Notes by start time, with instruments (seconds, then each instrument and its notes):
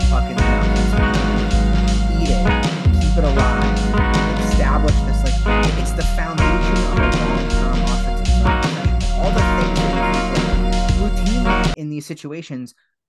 Already playing: string section F#3 F5
0.00 808-style bass A#1, open hi-hat
0.37 808-style bass G#1, clean electric guitar G#3 B3 D#4, kick, open hi-hat
0.41 clean electric guitar F#4
0.62 snare
0.76 open hi-hat
0.93 clean electric guitar G#3 B3
0.97 clean electric guitar D#4, kick
1.03 clean electric guitar F#4
1.14 snare, open hi-hat
1.36 snare
1.51 808-style bass G#1, open hi-hat
1.73 snare
1.88 open hi-hat
2.25 808-style bass D#1, open hi-hat
2.45 clean electric guitar G#3 B3 D#4, kick
2.51 clean electric guitar G#4
2.63 snare, open hi-hat
2.85 808-style bass D#2, kick
3.01 808-style bass G#1, open hi-hat
3.24 snare
3.37 clean electric guitar G#3 B3 D#4, kick, open hi-hat
3.42 clean electric guitar F#4
3.62 snare
3.77 open hi-hat
3.94 clean electric guitar G#3 B3
3.98 clean electric guitar D#4, kick
4.04 clean electric guitar F#4
4.14 snare, open hi-hat
4.37 snare
4.51 808-style bass G#1, open hi-hat
4.88 808-style bass G#1, kick, open hi-hat
5.26 open hi-hat
5.46 clean electric guitar G#3 B3 D#4
5.51 clean electric guitar G#4
5.63 snare, open hi-hat
6.01 808-style bass D#1, open hi-hat
6.37 808-style bass D#1, clean electric guitar F#3 A#3 D#4, string section F#3 F5, kick, open hi-hat
6.42 clean electric guitar F4
6.61 snare
6.76 open hi-hat
6.93 clean electric guitar F#3 A#3
6.97 clean electric guitar D#4, kick
7.03 clean electric guitar F4
7.12 snare, open hi-hat
7.35 snare
7.50 808-style bass D#1, open hi-hat
7.73 snare
7.87 open hi-hat
8.25 808-style bass A#1, open hi-hat
8.46 clean electric guitar F#3 A#3 D#4, kick
8.51 clean electric guitar F#4
8.63 snare, open hi-hat
8.85 808-style bass A#1, kick
9.01 808-style bass D#1, open hi-hat
9.24 snare
9.36 clean electric guitar F#3 A#3 D#4, kick, open hi-hat
9.42 clean electric guitar F4
9.61 snare
9.76 snare, open hi-hat
9.93 clean electric guitar F#3 A#3
10.00 clean electric guitar D#4 F4
10.14 open hi-hat
10.35 snare, open hi-hat
10.52 808-style bass D#1
10.73 open hi-hat
10.89 808-style bass D#1, kick, open hi-hat
11.26 open hi-hat
11.45 clean electric guitar F#3 A#3 D#4
11.50 clean electric guitar F#4
11.64 snare, open hi-hat